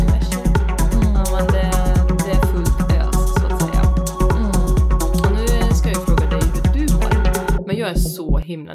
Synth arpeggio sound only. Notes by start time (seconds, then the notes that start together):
0.08 E3
0.32 F#3
0.69 F#3
0.79 E3
1.02 F#3
1.39 F#3
1.49 E3
1.72 F#3
2.09 F#3
2.19 E3
2.43 F#3
2.80 F#3
2.90 E3
3.13 F#3
3.50 F#3
3.60 E3
3.83 F#3
4.20 F#3
4.30 E3
4.54 F#3
4.91 F#3
5.01 E3
5.24 F#3
5.61 F#3
5.71 E3
5.94 F#3
6.31 F#3
6.41 E3
6.65 F#3
7.02 A3
7.11 A3
7.25 F#3
7.35 F#3
7.58 F#3
7.95 F#3
8.05 E3
8.29 F#3